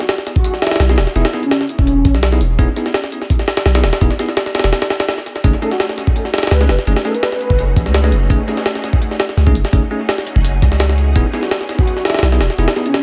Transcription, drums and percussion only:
0.00 snare soft
0.09 snare loud
0.09 closed hi-hat medium
0.18 snare soft
0.27 snare soft
0.27 closed hi-hat medium
0.36 kick loud
0.44 closed hi-hat medium
0.54 snare soft
0.62 snare medium
0.62 closed hi-hat medium
0.67 snare medium
0.67 closed hi-hat medium
0.71 snare medium
0.71 closed hi-hat medium
0.76 snare loud
0.76 closed hi-hat medium
0.80 snare loud
0.80 closed hi-hat medium
0.89 snare medium
0.98 snare loud
0.98 closed hi-hat medium
1.07 snare soft
1.16 closed hi-hat medium
1.25 snare loud
1.25 closed hi-hat medium
1.33 snare soft
1.43 closed hi-hat medium
1.51 snare loud
1.51 closed hi-hat medium
1.61 snare medium
1.69 closed hi-hat medium
1.79 kick loud
1.87 closed hi-hat medium
2.05 kick loud
2.05 closed hi-hat medium
2.15 snare soft
2.23 snare loud
2.23 closed hi-hat medium
2.32 snare soft
2.41 closed hi-hat medium
2.59 kick loud
2.59 closed hi-hat medium
2.76 closed hi-hat medium
2.86 snare soft
2.94 snare loud
2.94 closed hi-hat loud
3.04 snare medium
3.12 closed hi-hat medium
3.22 snare soft
3.30 kick medium
3.30 closed hi-hat medium
3.39 snare soft
3.48 snare loud
3.48 closed hi-hat medium
3.57 snare loud
3.57 closed hi-hat medium
3.66 snare loud
3.66 closed hi-hat medium
3.75 snare loud
3.75 closed hi-hat medium
3.84 snare loud
3.84 closed hi-hat medium
3.93 snare loud
3.93 closed hi-hat medium
4.01 kick medium
4.01 closed hi-hat medium
4.11 snare soft
4.19 snare soft
4.19 closed hi-hat medium
4.29 snare soft
4.37 snare loud
4.37 closed hi-hat medium
4.46 snare medium
4.55 snare medium
4.55 closed hi-hat medium
4.59 snare medium
4.59 closed hi-hat medium
4.64 snare loud
4.64 closed hi-hat medium
4.73 snare loud
4.73 closed hi-hat medium
4.82 snare loud
4.82 closed hi-hat medium
4.90 snare loud
4.90 closed hi-hat medium
5.00 snare loud
5.00 closed hi-hat medium
5.09 snare loud
5.09 closed hi-hat medium
5.18 snare soft
5.26 closed hi-hat medium
5.36 snare soft
5.44 kick loud
5.44 closed hi-hat medium
5.62 closed hi-hat medium
5.71 snare soft
5.80 snare loud
5.80 closed hi-hat medium
5.89 snare medium
5.98 snare soft
5.98 closed hi-hat medium
6.07 kick medium
6.16 closed hi-hat medium
6.25 snare soft
6.34 snare medium
6.34 closed hi-hat medium
6.38 snare medium
6.38 closed hi-hat medium
6.43 snare medium
6.43 closed hi-hat medium
6.47 snare medium
6.47 closed hi-hat medium
6.51 snare loud
6.51 closed hi-hat medium
6.61 snare medium
6.69 snare loud
6.69 closed hi-hat medium
6.79 snare soft
6.87 closed hi-hat medium
6.96 snare loud
6.96 closed hi-hat medium
7.05 snare soft
7.15 closed hi-hat medium
7.23 snare loud
7.23 closed hi-hat medium
7.32 snare medium
7.41 closed hi-hat medium
7.50 kick medium
7.59 closed hi-hat medium
7.76 kick loud
7.76 closed hi-hat medium
7.86 snare soft
7.94 snare loud
7.94 closed hi-hat medium
8.04 snare medium
8.12 closed hi-hat medium
8.30 kick loud
8.30 closed hi-hat medium
8.48 closed hi-hat medium
8.57 snare soft
8.66 snare loud
8.66 closed hi-hat medium
8.75 snare medium
8.84 snare soft
8.84 closed hi-hat medium
8.93 kick loud
9.02 closed hi-hat medium
9.11 snare soft
9.20 snare loud
9.20 closed hi-hat medium
9.29 snare soft
9.37 snare soft
9.37 closed hi-hat medium
9.47 kick medium
9.55 closed hi-hat medium
9.65 snare medium
9.73 kick loud
9.73 closed hi-hat medium
10.09 snare loud
10.09 closed hi-hat medium
10.18 snare medium
10.27 closed hi-hat medium
10.36 kick loud
10.45 closed hi-hat medium
10.62 kick medium
10.62 closed hi-hat medium
10.72 snare soft
10.80 snare loud
10.80 closed hi-hat medium
10.89 snare medium
10.98 closed hi-hat medium
11.16 kick loud
11.16 closed hi-hat medium
11.33 closed hi-hat medium
11.43 snare soft
11.51 snare loud
11.51 closed hi-hat medium
11.61 snare soft
11.69 snare soft
11.69 closed hi-hat medium
11.79 kick loud
11.87 closed hi-hat medium
11.97 snare soft
12.05 snare medium
12.05 closed hi-hat medium
12.10 snare medium
12.10 closed hi-hat medium
12.14 snare medium
12.14 closed hi-hat medium
12.19 snare medium
12.19 closed hi-hat medium
12.23 snare loud
12.23 closed hi-hat medium
12.32 snare medium
12.41 snare loud
12.41 closed hi-hat medium
12.50 snare soft
12.58 closed hi-hat medium
12.68 snare loud
12.68 closed hi-hat medium
12.76 snare soft
12.86 closed hi-hat medium
12.94 snare loud
12.94 closed hi-hat medium

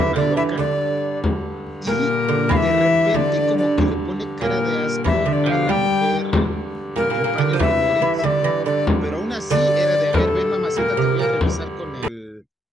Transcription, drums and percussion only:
0.37 frame drum soft
0.59 frame drum medium
1.24 frame drum medium
1.67 frame drum soft
1.87 frame drum medium
2.51 frame drum medium
2.94 frame drum soft
3.14 frame drum medium
3.78 frame drum medium
4.21 frame drum soft
4.42 frame drum medium
5.06 frame drum medium
5.48 frame drum soft
5.69 frame drum medium
5.90 frame drum soft
6.12 frame drum soft
6.33 frame drum medium
6.75 frame drum soft
6.96 frame drum medium
7.60 frame drum medium
8.24 frame drum medium
8.87 frame drum medium
9.30 frame drum soft
9.51 frame drum medium
10.14 frame drum medium
10.35 frame drum soft
10.78 frame drum medium
10.99 frame drum soft
11.41 frame drum medium
11.83 frame drum soft
12.04 frame drum medium

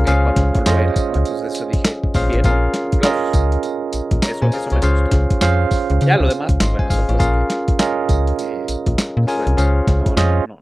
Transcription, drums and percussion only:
0.07 closed hi-hat medium
0.07 tambourine medium
0.36 kick loud
0.36 snare medium
0.36 closed hi-hat medium
0.55 kick loud
0.55 closed hi-hat medium
0.66 snare loud
0.66 clap loud
0.66 closed hi-hat medium
0.66 tambourine loud
0.96 kick loud
0.96 closed hi-hat medium
0.96 tambourine medium
1.14 closed hi-hat medium
1.25 closed hi-hat medium
1.25 tambourine medium
1.55 closed hi-hat medium
1.55 tambourine medium
1.73 kick medium
1.73 closed hi-hat medium
1.85 snare loud
1.85 clap loud
1.85 closed hi-hat medium
1.85 tambourine loud
2.04 kick loud
2.14 kick loud
2.14 open hi-hat medium
2.14 tambourine medium
2.33 closed hi-hat medium
2.44 kick loud
2.44 closed hi-hat medium
2.44 tambourine medium
2.74 snare medium
2.74 closed hi-hat medium
2.92 kick loud
2.92 closed hi-hat medium
3.03 snare loud
3.03 clap loud
3.03 closed hi-hat medium
3.03 tambourine loud
3.33 kick loud
3.33 closed hi-hat medium
3.33 tambourine medium
3.52 closed hi-hat medium
3.63 closed hi-hat medium
3.63 tambourine medium
3.93 closed hi-hat medium
3.93 tambourine medium
4.11 kick loud
4.11 closed hi-hat medium
4.22 snare loud
4.22 clap loud
4.22 closed hi-hat medium
4.22 tambourine loud
4.52 open hi-hat medium
4.52 tambourine medium
4.70 closed hi-hat medium
4.82 closed hi-hat medium
4.82 tambourine medium
5.11 kick loud
5.11 snare medium
5.11 closed hi-hat medium
5.30 kick loud
5.30 closed hi-hat medium
5.41 snare loud
5.41 clap loud
5.41 closed hi-hat medium
5.41 tambourine loud
5.71 kick loud
5.71 open hi-hat medium
5.71 tambourine medium
5.90 closed hi-hat soft
6.01 closed hi-hat medium
6.01 tambourine medium
6.30 closed hi-hat medium
6.30 tambourine medium
6.49 kick medium
6.49 closed hi-hat medium
6.60 snare loud
6.60 clap loud
6.60 closed hi-hat medium
6.60 tambourine loud
6.79 kick loud
6.90 kick loud
6.90 open hi-hat medium
6.90 tambourine medium
7.09 closed hi-hat medium
7.20 kick loud
7.20 closed hi-hat medium
7.20 tambourine medium
7.50 snare medium
7.50 closed hi-hat medium
7.68 kick loud
7.68 closed hi-hat medium
7.79 snare loud
7.79 clap loud
7.79 closed hi-hat medium
7.79 tambourine loud
8.09 kick loud
8.09 closed hi-hat medium
8.09 tambourine medium
8.27 closed hi-hat medium
8.39 closed hi-hat medium
8.39 tambourine medium
8.68 closed hi-hat medium
8.68 tambourine medium
8.86 kick medium
8.86 closed hi-hat medium
8.98 snare loud
8.98 clap medium
8.98 closed hi-hat medium
8.98 tambourine loud
9.28 open hi-hat medium
9.28 tambourine medium
9.47 closed hi-hat medium
9.58 closed hi-hat medium
9.58 tambourine medium
9.87 kick loud
9.87 snare medium
9.87 closed hi-hat medium
10.06 kick loud
10.06 closed hi-hat medium
10.17 snare loud
10.17 clap loud
10.17 closed hi-hat medium
10.17 tambourine loud

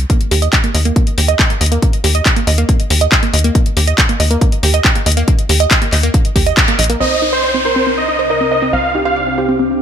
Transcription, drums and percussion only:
0.10 kick loud
0.10 closed hi-hat medium
0.21 closed hi-hat soft
0.31 open hi-hat loud
0.42 closed hi-hat soft
0.53 kick loud
0.53 clap loud
0.53 closed hi-hat medium
0.64 closed hi-hat soft
0.75 open hi-hat loud
0.85 closed hi-hat soft
0.96 kick loud
0.96 closed hi-hat medium
1.07 closed hi-hat soft
1.18 open hi-hat loud
1.29 closed hi-hat soft
1.39 kick loud
1.39 clap loud
1.39 closed hi-hat soft
1.50 closed hi-hat soft
1.61 open hi-hat loud
1.66 closed hi-hat medium
1.72 closed hi-hat soft
1.82 kick loud
1.82 closed hi-hat medium
1.93 closed hi-hat medium
2.04 open hi-hat loud
2.15 closed hi-hat medium
2.26 kick loud
2.26 clap loud
2.26 closed hi-hat medium
2.36 closed hi-hat medium
2.47 open hi-hat medium
2.58 closed hi-hat medium
2.69 kick loud
2.69 closed hi-hat medium
2.80 closed hi-hat medium
2.90 open hi-hat loud
3.01 closed hi-hat soft
3.12 kick loud
3.12 clap loud
3.12 closed hi-hat soft
3.23 closed hi-hat soft
3.34 open hi-hat loud
3.39 closed hi-hat medium
3.44 closed hi-hat medium
3.55 kick loud
3.55 closed hi-hat medium
3.66 closed hi-hat medium
3.77 open hi-hat loud
3.88 closed hi-hat medium
3.98 kick loud
3.98 clap loud
3.98 closed hi-hat medium
4.09 closed hi-hat medium
4.20 open hi-hat medium
4.31 closed hi-hat medium
4.41 kick loud
4.41 closed hi-hat medium
4.52 closed hi-hat medium
4.63 open hi-hat loud
4.74 closed hi-hat medium
4.85 kick loud
4.85 clap loud
4.85 closed hi-hat soft
4.95 closed hi-hat medium
5.06 open hi-hat loud
5.12 closed hi-hat medium
5.17 closed hi-hat medium
5.28 kick loud
5.28 closed hi-hat medium
5.39 closed hi-hat medium
5.49 open hi-hat loud
5.60 closed hi-hat medium
5.71 kick loud
5.71 clap loud
5.71 closed hi-hat medium
5.82 closed hi-hat medium
5.93 clap soft
5.93 open hi-hat loud
6.03 closed hi-hat medium
6.14 kick loud
6.14 closed hi-hat medium
6.25 closed hi-hat medium
6.36 kick medium
6.36 open hi-hat loud
6.46 closed hi-hat medium
6.57 kick loud
6.57 clap loud
6.57 closed hi-hat soft
6.68 closed hi-hat medium
6.79 open hi-hat loud
6.84 closed hi-hat medium
6.90 closed hi-hat medium
7.00 crash medium

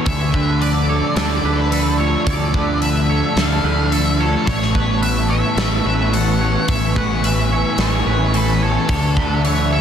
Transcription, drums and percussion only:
0.06 kick loud
0.06 open hi-hat soft
0.34 kick medium
0.62 open hi-hat soft
1.16 snare loud
1.16 open hi-hat medium
1.72 open hi-hat medium
2.27 kick loud
2.27 open hi-hat medium
2.54 kick medium
2.82 open hi-hat medium
3.37 snare loud
3.37 open hi-hat soft
3.92 open hi-hat medium
4.47 kick loud
4.47 open hi-hat soft
4.62 snare soft
4.75 kick medium
5.03 open hi-hat soft
5.58 snare medium
5.58 open hi-hat soft
6.13 open hi-hat medium
6.68 kick loud
6.68 open hi-hat medium
6.96 kick medium
7.24 open hi-hat medium
7.78 snare loud
7.78 open hi-hat medium
8.34 open hi-hat medium
8.89 kick loud
8.89 open hi-hat medium
9.17 kick medium
9.45 open hi-hat soft

